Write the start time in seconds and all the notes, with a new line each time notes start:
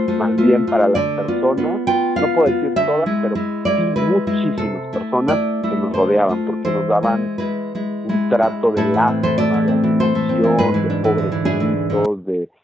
Already playing: C5
0.08 A3 F4
0.38 A3 F4
0.67 A3 F4
0.95 D3 D5
1.28 B3 F4
1.57 B3 F4
1.87 B3 F4 G5
2.16 B3 F4 F5
2.46 B3 F4
2.76 D3 E5
3.06 G#3 E4
3.35 G#3 E4
3.65 G#3 E4 D5
3.96 G#3 E4 B4
4.27 G#3 E4
4.58 C3 A4
4.93 A3 E4
5.28 A3 E4 D5
5.63 A3 E4
5.94 D3 C5
6.29 A3 F4
6.65 E3 C5
7.03 G#3 E4
7.38 G#3 E4 B4
7.75 G#3 E4
8.09 G#3 E4
8.42 G#3 E4
8.77 A2 E4 A4
8.94 E3
9.08 C4
9.23 E3 A4 C5
9.38 A3 A4 D5
9.54 E3
9.68 C4
9.84 E3
10.00 A4 C5
10.15 A3
10.29 C4
10.44 E3
10.59 G#2 G#4 B4
10.74 E3
10.90 D4
11.04 E3
11.18 D3
11.32 E3
11.45 D4 E4 G#4
11.60 E3
11.90 D3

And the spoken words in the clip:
Más bien para las personas, no puedo decir todas, pero sí muchísimas personas que nos rodeaban porque nos daban un trato de lástima lástima, de adulación, de pobrecitos, de,